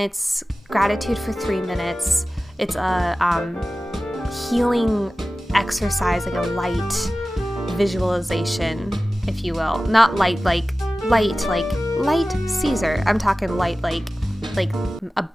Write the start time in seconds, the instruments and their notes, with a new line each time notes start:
0.50 kick, open hi-hat
0.69 grand piano C4 D4 G4 A4
0.81 upright bass D2, saxophone section A3 D4 G4 C5, closed hi-hat
1.01 saxophone section D3 A3 C4 G4, open hi-hat
1.13 kick, open hi-hat
1.34 saxophone section G3 C4 D4 A4
1.43 upright bass D2, cross-stick, closed hi-hat
1.64 saxophone section G3 D4 F4 A#4, open hi-hat
1.75 kick, open hi-hat
2.06 upright bass D2, closed hi-hat
2.26 open hi-hat
2.37 kick, open hi-hat
2.69 upright bass D2, cross-stick, closed hi-hat
2.88 grand piano A#3 D4 F4 A4, open hi-hat
3.00 kick, open hi-hat
3.31 upright bass D2, saxophone section A3 D4 F4 C5, closed hi-hat
3.54 saxophone section F3 A#3 D4 G4
3.62 kick, open hi-hat
3.94 upright bass D2, saxophone section F3 A#3 D4 A4, cross-stick, closed hi-hat
4.13 saxophone section D3 A3 C4 G4, grand piano C4 D4 G4 A4, open hi-hat
4.25 kick, open hi-hat
4.56 upright bass D2, closed hi-hat
4.76 grand piano C4 D4 G4 A4
4.87 kick, open hi-hat
5.18 upright bass D2, grand piano C4 D4 G4 A4, cross-stick, closed hi-hat
5.38 open hi-hat
5.49 upright bass G1, grand piano A#3 D4 F4 A4, kick, open hi-hat
5.81 upright bass F1, saxophone section G4, closed hi-hat
6.01 saxophone section A4
6.12 upright bass A#1, saxophone section A#4, kick, open hi-hat
6.32 grand piano A#3 D4 F4 A4, saxophone section D5
6.43 saxophone section A#4, cross-stick, closed hi-hat
6.63 open hi-hat
6.74 upright bass G1, saxophone section G4, kick, open hi-hat
6.95 saxophone section A4
7.05 upright bass D2, saxophone section A#4, closed hi-hat
7.25 saxophone section A4, open hi-hat
7.36 upright bass A#1, saxophone section G4, kick, open hi-hat
7.56 grand piano A#3 D4 F4 A4
7.68 cross-stick, closed hi-hat
7.87 open hi-hat
7.99 upright bass G1, kick, open hi-hat
8.29 upright bass G#1, grand piano A#3 D4 F4 A4, closed hi-hat
8.61 upright bass A#1, kick, open hi-hat
8.92 upright bass G#1, cross-stick, closed hi-hat
9.12 open hi-hat
9.23 upright bass G1, kick, open hi-hat
9.54 closed hi-hat
9.73 grand piano A#3 D4 F4 A4, open hi-hat
9.85 upright bass D2, kick, open hi-hat
10.05 grand piano A#3 D4 F4 A#4
10.16 upright bass G2, cross-stick, closed hi-hat
10.36 open hi-hat
10.48 upright bass C2, kick, open hi-hat
10.79 saxophone section G4, closed hi-hat
10.98 saxophone section A4, muted upright bass stroke, open hi-hat
11.10 upright bass G1, kick, open hi-hat
11.30 grand piano A#3 D4 D#4 G4, saxophone section A#4
11.41 saxophone section D5, cross-stick, closed hi-hat
11.61 open hi-hat
11.72 upright bass C2, saxophone section A#4, kick, open hi-hat
12.03 saxophone section G4, closed hi-hat
12.23 saxophone section F#4, open hi-hat
12.34 upright bass G1, kick, open hi-hat
12.65 grand piano A#3 D4 D#4 G4, cross-stick, closed hi-hat
12.85 open hi-hat
12.97 upright bass G1, kick, open hi-hat
13.28 closed hi-hat
13.47 grand piano A#3 D4 F4 A4, open hi-hat
13.59 upright bass A#1, kick, open hi-hat
13.91 cross-stick, closed hi-hat
14.10 open hi-hat
14.22 upright bass G1, kick, open hi-hat
14.42 snare
14.54 upright bass G#1, closed hi-hat
14.73 grand piano A#3 D4 F4 A4, open hi-hat
14.85 upright bass D2, kick, open hi-hat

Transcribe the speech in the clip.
it's gratitude for three minutes. It's a um, healing exercise, like a light visualization, if you will. Not light like light like light Caesar. I'm talking light like like a